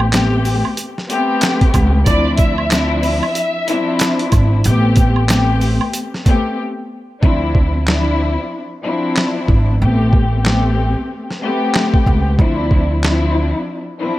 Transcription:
0.00 0.61 A1 loud
0.00 high woodblock medium
0.11 0.88 A3 loud
0.11 0.89 B3 medium
0.11 0.89 C4 medium
0.11 0.89 G4 loud
0.11 snare loud
0.11 clap medium
0.11 closed hi-hat medium
0.11 shaker medium
0.45 open hi-hat soft
0.45 shaker soft
0.65 high woodblock medium
0.77 closed hi-hat loud
0.77 shaker medium
0.98 snare soft
1.09 2.00 A3 loud
1.09 2.00 B3 loud
1.09 2.00 C4 loud
1.09 2.00 G4 loud
1.09 closed hi-hat medium
1.09 shaker soft
1.41 snare loud
1.41 clap medium
1.41 closed hi-hat loud
1.41 shaker medium
1.61 kick loud
1.61 closed hi-hat medium
1.74 2.03 C#2 loud
1.74 kick loud
1.74 closed hi-hat medium
1.74 high woodblock medium
1.74 shaker soft
2.06 3.19 D2 loud
2.06 2.67 F3 medium
2.06 2.67 C4 medium
2.06 2.67 D4 medium
2.06 2.67 E4 loud
2.06 2.35 D5 loud
2.06 kick loud
2.06 closed hi-hat loud
2.06 shaker medium
2.37 2.99 E5 medium
2.37 kick loud
2.37 closed hi-hat medium
2.37 shaker medium
2.58 high woodblock medium
2.71 3.48 F3 loud
2.71 3.48 C4 medium
2.71 3.48 D4 medium
2.71 3.48 E4 loud
2.71 snare loud
2.71 clap medium
2.71 closed hi-hat medium
2.71 shaker medium
3.03 4.16 E5 medium
3.03 open hi-hat soft
3.03 shaker soft
3.23 high woodblock medium
3.35 closed hi-hat loud
3.35 shaker medium
3.67 4.58 F3 loud
3.67 4.58 C4 loud
3.67 4.58 D4 medium
3.67 4.58 E4 loud
3.67 closed hi-hat medium
3.67 shaker soft
3.99 snare loud
3.99 clap medium
3.99 closed hi-hat loud
3.99 shaker medium
4.19 closed hi-hat medium
4.32 4.61 G#1 medium
4.32 kick loud
4.32 closed hi-hat medium
4.32 high woodblock medium
4.32 shaker soft
4.64 5.77 A1 loud
4.64 5.25 A3 loud
4.64 5.25 B3 medium
4.64 5.26 C4 medium
4.64 5.26 G4 loud
4.64 closed hi-hat loud
4.64 shaker medium
4.96 kick loud
4.96 closed hi-hat medium
4.96 shaker medium
5.16 high woodblock medium
5.28 6.05 A3 loud
5.28 6.05 B3 medium
5.28 6.05 C4 medium
5.28 6.05 G4 loud
5.28 snare loud
5.28 clap medium
5.28 closed hi-hat medium
5.28 shaker medium
5.61 open hi-hat soft
5.61 shaker soft
5.81 high woodblock medium
5.94 closed hi-hat loud
5.94 shaker medium
6.14 snare soft
6.25 6.58 A3 loud
6.25 6.58 B3 medium
6.25 6.58 C4 medium
6.25 6.58 G4 loud
6.25 kick loud
6.25 closed hi-hat medium
6.25 shaker soft
7.22 8.35 D2 loud
7.22 7.83 F3 medium
7.22 7.83 C4 medium
7.22 7.83 D4 medium
7.22 7.83 E4 loud
7.22 kick loud
7.55 kick loud
7.87 8.64 F3 medium
7.87 8.64 C4 medium
7.87 8.64 D4 medium
7.87 8.64 E4 loud
7.87 snare loud
7.87 clap medium
8.83 9.74 F3 loud
8.83 9.74 C4 loud
8.83 9.74 D4 medium
8.83 9.75 E4 loud
9.17 snare loud
9.17 clap medium
9.48 9.77 G#1 medium
9.48 kick medium
9.81 10.94 A1 loud
9.81 10.41 A3 medium
9.81 10.42 B3 medium
9.81 10.42 C4 medium
9.81 10.42 G4 loud
10.13 kick loud
10.44 11.21 A3 loud
10.44 11.21 B3 medium
10.44 11.21 C4 medium
10.44 11.21 G4 loud
10.44 snare loud
10.44 clap medium
11.31 snare soft
11.41 12.32 A3 loud
11.41 12.32 B3 medium
11.41 12.33 C4 loud
11.41 12.33 G4 loud
11.75 snare loud
11.75 clap medium
11.94 kick loud
12.06 12.35 C#2 loud
12.06 kick medium
12.38 13.51 D2 loud
12.38 12.99 F3 medium
12.38 12.99 C4 medium
12.38 12.99 D4 medium
12.38 12.99 E4 loud
12.38 kick loud
12.71 kick medium
13.04 13.80 F3 loud
13.04 13.80 C4 medium
13.04 13.80 D4 medium
13.04 13.80 E4 loud
13.04 snare loud
13.04 clap medium
13.99 14.19 F3 loud
13.99 14.19 C4 loud
13.99 14.19 D4 medium
13.99 14.19 E4 loud

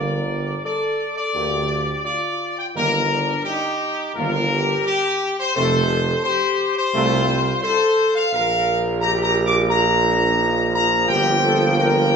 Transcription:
0.00 0.54 G1 loud
0.00 0.20 D3 medium
0.00 0.20 A#3 medium
0.00 0.65 A#4 loud
0.00 0.61 D5 loud
0.64 1.31 A4 loud
0.64 1.14 D5 loud
1.17 2.01 D5 loud
1.34 1.94 D2 loud
1.34 1.60 D3 medium
1.34 1.60 A#3 medium
1.34 2.01 G4 loud
2.05 2.71 F4 loud
2.05 2.54 D5 loud
2.59 2.67 G5 loud
2.75 3.33 G1 loud
2.75 3.00 D#3 medium
2.75 3.00 A#3 medium
2.75 3.08 D#4 loud
2.75 3.42 A#4 loud
3.11 3.44 D4 loud
3.45 4.13 D#4 loud
3.45 4.11 G4 loud
4.15 4.74 G1 loud
4.15 4.41 D#3 medium
4.15 4.41 A#3 medium
4.15 4.49 F4 loud
4.15 4.86 A#4 loud
4.52 5.39 G4 loud
4.86 5.35 G4 loud
5.40 5.54 C5 loud
5.55 6.14 F1 loud
5.55 5.80 C3 loud
5.55 5.80 A3 loud
5.55 5.88 A4 loud
5.55 6.21 C5 loud
5.91 6.23 A4 loud
6.24 6.90 G4 loud
6.24 6.73 C5 loud
6.78 7.60 C5 loud
6.93 7.52 C2 loud
6.93 7.18 C3 loud
6.93 7.18 A3 loud
6.93 7.60 F4 loud
7.62 8.29 A4 loud
7.62 8.11 C5 loud
8.15 8.32 F5 loud
8.33 11.05 A#1 loud
8.33 12.16 F3 loud
8.33 12.16 A#3 loud
8.33 8.98 A#4 loud
8.33 8.84 F5 loud
9.01 9.67 G4 loud
9.01 9.12 A#5 loud
9.23 9.34 A#5 loud
9.46 9.57 D6 loud
9.70 10.06 F4 loud
9.70 10.70 A#5 loud
10.05 10.37 D4 loud
10.39 10.74 D#4 loud
10.74 11.07 F4 loud
10.74 11.06 A#5 loud
11.09 12.16 G1 loud
11.09 11.41 G4 loud
11.09 11.74 G5 loud
11.44 11.76 A4 loud
11.79 12.16 A#4 loud
11.79 12.16 G5 loud

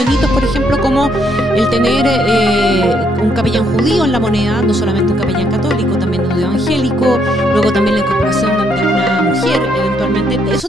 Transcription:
0.07 7.71 F2 medium
0.07 10.60 C3 medium
0.07 7.71 G#3 medium
0.07 7.71 F4 medium
0.07 7.71 G#4 medium
0.07 0.14 A#4 loud
0.07 0.51 C5 medium
0.07 crash medium
0.07 impact medium
0.19 0.26 C4 medium
0.31 0.38 C4 medium
0.43 0.50 A#4 medium
0.55 0.62 C4 medium
0.55 0.99 C#5 medium
0.67 0.74 C4 medium
0.79 0.86 G4 medium
0.91 0.98 C4 medium
1.02 1.10 C4 medium
1.02 2.00 D#5 loud
1.15 1.22 G4 medium
1.26 1.34 C4 medium
1.39 1.46 C4 medium
1.39 cross-stick medium
1.50 1.58 G4 medium
1.63 1.70 C4 medium
1.75 1.82 C4 medium
1.87 1.94 G4 medium
1.87 cross-stick medium
1.99 2.06 C4 medium
1.99 3.67 F5 loud
2.11 2.18 C4 medium
2.35 2.42 C4 medium
2.46 2.54 G4 loud
2.59 2.66 C4 medium
2.70 2.78 C4 medium
2.83 2.90 A#4 medium
2.94 3.02 C4 medium
3.07 3.14 C4 medium
3.18 3.26 A#4 medium
3.31 3.38 C4 medium
3.42 3.50 C4 medium
3.55 3.62 C5 medium
3.66 3.74 C4 medium
3.79 3.86 C4 medium
3.79 cross-stick medium
3.90 3.98 G#4 medium
4.03 4.10 C4 medium
4.14 4.22 C4 medium
4.27 4.34 G#4 medium
4.39 4.46 C4 medium
4.51 4.58 C4 medium
4.62 4.70 F4 medium
4.75 4.82 C4 medium
4.87 4.94 C4 medium
4.99 5.06 F4 medium
5.11 5.18 C4 medium
5.23 5.30 C4 medium
5.23 cross-stick medium
5.35 5.42 F4 medium
5.47 5.54 C4 medium
5.59 5.66 C4 medium
5.71 5.78 F4 medium
5.71 cross-stick medium
5.83 5.90 C4 medium
5.95 6.02 C4 medium
6.19 6.26 C4 medium
6.31 6.38 F4 medium
6.43 6.50 C4 medium
6.55 6.62 C4 medium
6.67 6.74 D#4 medium
6.79 6.86 C4 medium
6.91 6.98 C4 medium
7.03 7.10 C4 medium
7.03 7.76 C#5 loud
7.15 7.22 C4 medium
7.27 7.34 C4 medium
7.39 7.46 C4 medium
7.51 7.58 C4 medium
7.63 7.70 C4 medium
7.63 cross-stick medium
7.75 10.60 C2 medium
7.75 10.60 G3 medium
7.75 10.60 D#4 medium
7.75 10.60 G4 medium
7.75 7.82 G4 loud
7.75 8.00 C5 medium
7.87 7.94 C4 medium
7.99 8.06 C4 medium
7.99 8.24 C#5 medium
8.11 8.18 G4 medium
8.23 8.30 C4 medium
8.23 8.70 D#5 loud
8.35 8.42 C4 medium
8.47 8.54 D#4 medium
8.59 8.66 C4 medium
8.71 8.78 C4 medium
8.71 9.39 F5 loud
8.83 8.90 D#4 medium
8.95 9.02 C4 medium
9.07 9.14 C4 medium
9.07 cross-stick medium
9.19 9.26 D#4 medium
9.31 9.38 C4 medium
9.43 9.50 C4 medium
9.43 10.35 C5 medium
9.55 9.62 D#4 medium
9.55 cross-stick medium
9.67 9.74 C4 medium
9.79 9.86 C4 medium
10.03 10.10 C4 medium
10.15 10.22 D#4 medium
10.27 10.34 C4 medium
10.39 10.46 C4 medium
10.51 10.58 G4 medium

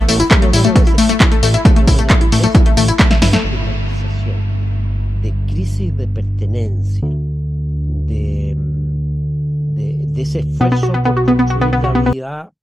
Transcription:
0.08 0.23 A1 loud
0.08 0.11 A3 loud
0.08 open hi-hat medium
0.08 tambourine medium
0.20 0.26 E4 medium
0.20 closed hi-hat medium
0.20 tambourine soft
0.31 0.35 A3 loud
0.31 kick loud
0.31 clap loud
0.31 closed hi-hat medium
0.31 tambourine soft
0.42 0.45 A3 loud
0.42 closed hi-hat medium
0.53 0.68 A1 medium
0.53 0.60 E4 medium
0.53 open hi-hat medium
0.53 tambourine medium
0.64 0.69 A3 loud
0.64 closed hi-hat medium
0.64 tambourine soft
0.76 0.78 A3 loud
0.76 kick loud
0.76 closed hi-hat medium
0.76 tambourine soft
0.87 0.93 E4 medium
0.87 closed hi-hat medium
0.98 1.13 A2 medium
0.98 1.02 A3 loud
0.98 open hi-hat loud
0.98 tambourine medium
1.09 1.12 A3 loud
1.09 closed hi-hat medium
1.09 tambourine soft
1.20 1.27 E4 medium
1.20 kick loud
1.20 clap loud
1.20 closed hi-hat medium
1.20 tambourine soft
1.32 1.36 A3 loud
1.32 closed hi-hat medium
1.43 1.57 A1 medium
1.43 1.45 A3 loud
1.43 open hi-hat medium
1.43 tambourine medium
1.54 1.61 E4 medium
1.54 closed hi-hat medium
1.54 tambourine soft
1.65 1.70 A3 loud
1.65 kick loud
1.65 closed hi-hat medium
1.65 tambourine soft
1.76 1.79 A3 loud
1.76 closed hi-hat medium
1.87 2.02 A1 loud
1.87 1.94 E4 medium
1.87 kick medium
1.87 open hi-hat loud
1.87 tambourine medium
1.99 2.03 A3 loud
1.99 closed hi-hat medium
1.99 tambourine soft
2.10 2.13 A3 loud
2.10 kick loud
2.10 clap loud
2.10 closed hi-hat medium
2.10 tambourine soft
2.21 2.28 E4 medium
2.21 closed hi-hat medium
2.32 2.47 A1 medium
2.32 2.37 A3 loud
2.32 open hi-hat medium
2.32 tambourine medium
2.44 2.46 A3 loud
2.44 closed hi-hat medium
2.44 tambourine soft
2.55 2.61 E4 medium
2.55 kick loud
2.55 closed hi-hat medium
2.55 tambourine soft
2.66 2.70 A3 loud
2.66 closed hi-hat medium
2.77 2.92 A1 medium
2.77 2.80 A3 loud
2.77 open hi-hat loud
2.77 tambourine medium
2.88 2.95 E4 medium
2.88 closed hi-hat medium
2.88 tambourine soft
2.99 3.04 A3 loud
2.99 kick loud
2.99 snare medium
2.99 clap loud
2.99 closed hi-hat medium
2.99 tambourine soft
3.11 3.13 A3 loud
3.11 snare medium
3.11 closed hi-hat medium
3.22 3.37 G1 medium
3.22 3.28 E4 medium
3.22 snare medium
3.22 open hi-hat medium
3.22 tambourine medium
3.33 3.37 A3 loud
3.33 snare medium
3.33 closed hi-hat medium
3.33 tambourine soft
3.44 7.00 G1 medium
7.02 10.58 D2 medium
10.61 12.13 B1 medium
10.61 10.65 B3 loud
10.72 10.74 B3 loud
10.83 10.90 F#4 medium
10.94 10.99 B3 medium
11.05 11.08 B3 loud
11.17 11.23 F#4 medium
11.28 11.32 B3 loud
11.39 11.42 B3 loud
11.50 11.57 F#4 medium
11.61 11.66 B3 loud
11.73 11.75 B3 loud
11.84 11.90 F#4 medium
11.95 11.99 B3 loud
12.06 12.09 B3 medium

